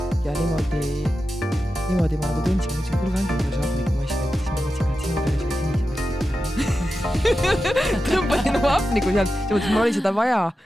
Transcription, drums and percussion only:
0.11 kick loud
0.11 tambourine medium
0.24 tambourine soft
0.35 open hi-hat loud
0.35 tambourine medium
0.47 tambourine soft
0.58 kick loud
0.58 snare loud
0.58 tambourine soft
0.71 tambourine soft
0.82 open hi-hat loud
0.82 tambourine medium
0.95 tambourine soft
1.05 kick loud
1.05 tambourine medium
1.18 tambourine soft
1.29 open hi-hat loud
1.29 tambourine medium
1.42 tambourine soft
1.52 kick loud
1.52 snare loud
1.52 tambourine medium
1.65 tambourine soft
1.75 open hi-hat loud
1.75 tambourine loud
1.89 tambourine soft
1.99 kick loud
1.99 tambourine soft
2.12 tambourine soft
2.22 open hi-hat loud
2.22 tambourine medium
2.35 tambourine soft
2.46 kick loud
2.46 snare loud
2.46 tambourine soft
2.58 tambourine soft
2.69 open hi-hat loud
2.69 tambourine medium
2.83 tambourine soft
2.92 kick loud
2.92 tambourine medium
3.06 tambourine soft
3.16 open hi-hat loud
3.16 tambourine medium
3.29 tambourine soft
3.39 kick loud
3.39 snare loud
3.39 tambourine medium
3.53 tambourine soft
3.62 open hi-hat loud
3.62 tambourine medium
3.76 tambourine soft
3.86 kick loud
3.86 tambourine medium
3.99 tambourine soft
4.10 open hi-hat loud
4.10 tambourine medium
4.23 tambourine soft
4.33 kick loud
4.33 snare loud
4.33 tambourine medium
4.46 tambourine soft
4.57 open hi-hat loud
4.57 tambourine medium
4.70 tambourine soft
4.80 kick loud
4.80 tambourine medium
4.94 tambourine soft
5.04 open hi-hat medium
5.04 tambourine medium
5.17 tambourine soft
5.27 kick loud
5.27 snare loud
5.27 tambourine medium
5.40 tambourine soft
5.50 open hi-hat loud
5.50 tambourine medium
5.64 tambourine soft
5.74 kick loud
5.74 tambourine soft
5.87 tambourine soft
5.97 open hi-hat loud
5.97 tambourine medium
6.10 tambourine soft
6.21 kick loud
6.21 snare loud
6.21 tambourine medium
6.34 tambourine soft
6.44 open hi-hat loud
6.44 tambourine medium
6.58 tambourine soft
6.68 kick loud
6.68 tambourine medium
6.80 tambourine soft
6.91 open hi-hat medium
6.91 tambourine medium
7.04 tambourine soft
7.14 kick loud
7.14 snare loud
7.14 tambourine soft
7.27 tambourine soft
7.38 open hi-hat loud
7.38 tambourine medium
7.52 tambourine soft
7.62 tambourine soft
7.74 tambourine soft
7.85 open hi-hat loud
7.85 tambourine medium
7.98 tambourine soft
8.08 snare loud
8.08 tambourine medium
8.22 tambourine soft
8.32 open hi-hat loud
8.32 tambourine medium
8.44 tambourine soft
8.56 tambourine medium
8.68 tambourine soft
8.78 open hi-hat loud
8.78 tambourine medium
8.91 tambourine soft
9.02 snare loud
9.02 tambourine soft
9.15 tambourine soft
9.26 open hi-hat loud
9.26 tambourine medium
9.39 tambourine soft

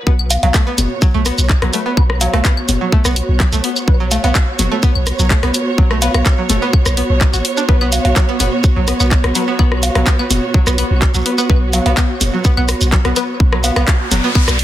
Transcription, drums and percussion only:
0.07 kick loud
0.19 claves medium
0.30 open hi-hat medium
0.30 cowbell medium
0.30 shaker medium
0.43 open hi-hat soft
0.43 cowbell medium
0.54 kick loud
0.54 clap loud
0.54 shaker soft
0.78 open hi-hat loud
0.78 high conga medium
0.78 claves medium
0.78 shaker soft
1.02 kick loud
1.02 shaker soft
1.26 cross-stick medium
1.26 open hi-hat medium
1.26 shaker medium
1.38 claves medium
1.38 shaker soft
1.50 kick loud
1.50 clap medium
1.62 cross-stick medium
1.62 open hi-hat soft
1.62 high conga medium
1.73 open hi-hat medium
1.73 shaker soft
1.97 kick loud
1.97 claves medium
2.10 cross-stick medium
2.21 open hi-hat loud
2.21 cowbell medium
2.21 shaker soft
2.34 cross-stick medium
2.34 open hi-hat soft
2.34 cowbell medium
2.45 kick loud
2.45 clap loud
2.45 shaker soft
2.57 claves medium
2.69 open hi-hat loud
2.69 high conga medium
2.69 shaker soft
2.92 kick loud
3.05 cross-stick medium
3.05 shaker soft
3.16 open hi-hat loud
3.16 claves medium
3.40 kick loud
3.40 clap loud
3.53 open hi-hat soft
3.53 shaker soft
3.64 open hi-hat loud
3.76 claves medium
3.76 shaker soft
3.88 kick loud
4.11 open hi-hat loud
4.11 cowbell medium
4.11 shaker soft
4.24 open hi-hat soft
4.24 cowbell medium
4.35 kick loud
4.35 clap loud
4.35 claves medium
4.35 shaker soft
4.59 open hi-hat loud
4.59 high conga medium
4.59 shaker soft
4.83 kick loud
4.83 shaker soft
4.95 claves medium
5.07 cross-stick medium
5.07 open hi-hat loud
5.07 shaker soft
5.19 shaker soft
5.31 kick loud
5.31 clap loud
5.43 cross-stick medium
5.43 open hi-hat soft
5.43 high conga medium
5.54 open hi-hat loud
5.54 claves medium
5.54 shaker soft
5.78 kick loud
5.91 cross-stick medium
6.02 open hi-hat loud
6.02 cowbell medium
6.02 shaker soft
6.14 cross-stick medium
6.14 open hi-hat soft
6.14 cowbell medium
6.14 claves medium
6.26 kick loud
6.26 clap medium
6.26 shaker soft
6.50 open hi-hat loud
6.50 high conga medium
6.50 shaker soft
6.73 kick loud
6.73 claves medium
6.86 cross-stick medium
6.86 shaker soft
6.97 open hi-hat loud
7.21 kick loud
7.21 clap medium
7.33 open hi-hat soft
7.33 claves medium
7.33 shaker soft
7.45 open hi-hat loud
7.57 shaker soft
7.69 kick loud
7.81 claves medium
7.92 open hi-hat medium
7.92 cowbell medium
7.92 shaker soft
8.05 open hi-hat soft
8.05 cowbell medium
8.16 kick loud
8.16 clap medium
8.16 shaker soft
8.40 open hi-hat medium
8.40 high conga medium
8.40 claves medium
8.40 shaker soft
8.64 kick loud
8.64 shaker soft
8.88 cross-stick medium
8.88 open hi-hat medium
8.88 shaker soft
9.00 claves medium
9.00 shaker soft
9.11 kick loud
9.11 clap medium
9.24 cross-stick medium
9.24 open hi-hat soft
9.24 high conga medium
9.35 open hi-hat medium
9.35 shaker soft
9.59 kick loud
9.59 claves medium
9.72 cross-stick medium
9.83 open hi-hat medium
9.83 cowbell medium
9.83 shaker soft
9.95 cross-stick medium
9.95 open hi-hat soft
9.95 cowbell medium
10.07 kick loud
10.07 clap medium
10.07 shaker soft
10.19 claves medium
10.31 open hi-hat medium
10.31 high conga medium
10.31 shaker soft
10.54 kick loud
10.67 cross-stick medium
10.67 shaker soft
10.78 open hi-hat medium
10.78 claves medium
11.02 kick loud
11.02 clap medium
11.14 open hi-hat soft
11.14 shaker soft
11.26 open hi-hat medium
11.38 claves medium
11.38 shaker soft
11.50 kick loud
11.73 open hi-hat medium
11.73 cowbell medium
11.73 shaker medium
11.86 open hi-hat soft
11.86 cowbell medium
11.97 kick loud
11.97 clap medium
11.97 claves medium
11.97 shaker soft
12.21 open hi-hat medium
12.21 high conga medium
12.21 shaker soft
12.45 kick loud
12.45 shaker soft
12.57 claves medium
12.69 cross-stick medium
12.69 open hi-hat medium
12.69 shaker medium
12.81 shaker soft
12.92 kick loud
12.92 clap medium
13.05 cross-stick medium
13.05 open hi-hat soft
13.05 high conga medium
13.16 open hi-hat medium
13.16 claves medium
13.16 shaker soft
13.40 kick loud
13.53 cross-stick medium
13.64 open hi-hat medium
13.64 cowbell medium
13.64 shaker medium
13.76 cross-stick medium
13.76 open hi-hat soft
13.76 cowbell medium
13.76 claves medium
13.88 kick loud
13.88 clap loud
13.88 shaker soft
14.11 open hi-hat medium
14.11 high conga medium
14.11 shaker soft
14.35 kick loud
14.35 claves medium
14.48 cross-stick medium
14.48 shaker soft
14.59 open hi-hat medium

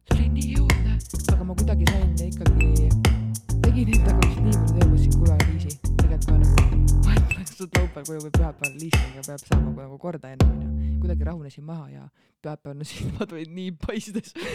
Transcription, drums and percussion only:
0.11 kick medium
0.11 cabasa soft
0.41 cabasa medium
0.56 cabasa soft
0.70 finger snap medium
0.70 kick medium
0.70 cabasa soft
1.00 cabasa soft
1.05 cabasa soft
1.10 cabasa soft
1.15 cabasa soft
1.19 cabasa medium
1.24 cabasa medium
1.29 kick loud
1.29 cabasa soft
1.59 cabasa medium
1.87 finger snap medium
1.87 kick medium
1.87 cabasa soft
2.18 cabasa medium
2.32 cabasa soft
2.46 kick medium
2.46 cabasa soft
2.61 claves medium
2.76 cabasa medium
2.91 cabasa soft
3.05 finger snap medium
3.05 kick loud
3.05 cabasa soft
3.35 cabasa medium
3.50 cabasa soft
3.64 kick loud
3.64 cabasa soft
3.93 cabasa medium
3.93 claves medium
4.09 cabasa soft
4.22 finger snap medium
4.22 kick medium
4.22 cabasa soft
4.22 claves medium
4.52 cabasa medium
4.68 cabasa soft
4.81 kick loud
4.81 cabasa soft
5.12 cabasa medium
5.26 cabasa soft
5.40 finger snap medium
5.40 kick loud
5.40 cabasa soft
5.70 cabasa medium
5.85 cabasa soft
5.99 kick loud
5.99 cabasa soft
6.22 cabasa medium
6.44 cabasa soft
6.46 cabasa soft
6.49 cabasa soft
6.51 cabasa soft
6.54 cabasa soft
6.56 finger snap medium
6.56 kick loud
6.56 cabasa soft
6.59 cabasa soft
6.88 cabasa medium
7.03 cabasa soft
7.17 kick medium
7.17 cabasa soft
7.31 claves medium
7.47 cabasa medium
7.61 cabasa soft
7.75 finger snap medium
7.75 kick loud
7.75 cabasa soft
8.05 cabasa medium
8.20 cabasa soft
8.34 kick loud
8.34 cabasa soft
8.64 cabasa medium
8.64 claves medium
8.79 cabasa soft
8.93 finger snap medium
8.93 kick loud
8.93 cabasa soft
8.93 claves medium
9.24 cabasa medium
9.38 cabasa soft
9.52 kick loud
10.40 kick loud

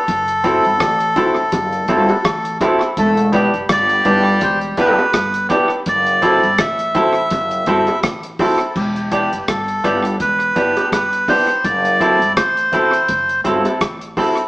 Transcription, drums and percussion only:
0.08 kick loud
0.08 closed hi-hat medium
0.28 closed hi-hat medium
0.44 kick medium
0.44 closed hi-hat medium
0.65 closed hi-hat soft
0.80 kick loud
0.80 cross-stick loud
0.80 closed hi-hat medium
1.00 closed hi-hat soft
1.16 kick medium
1.16 closed hi-hat medium
1.16 low bongo medium
1.36 closed hi-hat soft
1.52 kick loud
1.52 closed hi-hat loud
1.52 high bongo medium
1.72 closed hi-hat soft
1.88 kick loud
1.88 closed hi-hat medium
1.88 high bongo medium
2.09 closed hi-hat soft
2.09 high bongo medium
2.25 kick loud
2.25 cross-stick loud
2.25 closed hi-hat medium
2.45 closed hi-hat medium
2.61 kick loud
2.61 closed hi-hat medium
2.61 high bongo medium
2.61 low bongo medium
2.81 cross-stick medium
2.81 closed hi-hat soft
2.97 kick loud
2.97 closed hi-hat medium
3.17 closed hi-hat medium
3.33 kick medium
3.33 closed hi-hat medium
3.54 closed hi-hat soft
3.69 kick loud
3.69 cross-stick loud
3.69 closed hi-hat loud
3.89 closed hi-hat medium
4.05 kick medium
4.05 closed hi-hat medium
4.05 low bongo medium
4.41 kick loud
4.41 closed hi-hat medium
4.41 high bongo medium
4.61 closed hi-hat soft
4.77 kick medium
4.77 closed hi-hat medium
4.77 high bongo medium
4.99 high bongo medium
5.13 kick loud
5.13 cross-stick loud
5.13 closed hi-hat medium
5.34 closed hi-hat medium
5.50 kick loud
5.50 closed hi-hat medium
5.50 high bongo medium
5.50 low bongo medium
5.70 closed hi-hat soft
5.86 kick loud
5.86 closed hi-hat medium
6.07 closed hi-hat medium
6.22 kick medium
6.22 closed hi-hat medium
6.43 closed hi-hat soft
6.58 kick loud
6.58 cross-stick loud
6.58 closed hi-hat loud
6.79 closed hi-hat medium
6.95 kick medium
6.95 closed hi-hat medium
6.95 low bongo medium
7.15 closed hi-hat soft
7.30 kick loud
7.30 closed hi-hat loud
7.30 high bongo medium
7.51 closed hi-hat soft
7.66 kick medium
7.66 closed hi-hat medium
7.66 high bongo medium
7.87 closed hi-hat soft
7.87 high bongo medium
8.03 kick loud
8.03 cross-stick loud
8.03 closed hi-hat medium
8.23 closed hi-hat medium
8.39 kick loud
8.39 open hi-hat medium
8.39 high bongo medium
8.39 low bongo medium
8.60 closed hi-hat soft
8.76 kick loud
8.76 crash medium
8.96 closed hi-hat soft
9.12 kick medium
9.12 closed hi-hat medium
9.33 closed hi-hat medium
9.48 kick loud
9.48 cross-stick loud
9.48 closed hi-hat medium
9.68 closed hi-hat medium
9.84 kick medium
9.84 cross-stick medium
9.84 closed hi-hat medium
10.05 closed hi-hat medium
10.20 kick loud
10.20 closed hi-hat medium
10.40 closed hi-hat soft
10.56 kick medium
10.56 closed hi-hat medium
10.56 high bongo medium
10.77 closed hi-hat medium
10.77 high bongo medium
10.92 kick loud
10.92 cross-stick loud
10.92 closed hi-hat medium
11.13 closed hi-hat medium
11.28 kick medium
11.28 open hi-hat medium
11.28 high bongo medium
11.28 low bongo medium
11.49 closed hi-hat soft
11.64 kick loud
11.64 closed hi-hat medium
11.85 closed hi-hat medium
12.01 kick medium
12.01 closed hi-hat medium
12.22 closed hi-hat medium
12.37 kick loud
12.37 cross-stick loud
12.37 closed hi-hat loud
12.57 closed hi-hat soft
12.73 kick medium
12.73 closed hi-hat medium
12.93 closed hi-hat medium
13.08 kick loud
13.08 closed hi-hat medium
13.29 closed hi-hat soft
13.45 kick medium
13.45 closed hi-hat medium
13.45 high bongo medium
13.65 closed hi-hat medium
13.65 high bongo medium
13.81 kick loud
13.81 cross-stick loud
13.81 closed hi-hat medium
14.01 closed hi-hat soft
14.17 kick loud
14.17 open hi-hat medium
14.17 high bongo medium
14.17 low bongo medium
14.37 closed hi-hat medium

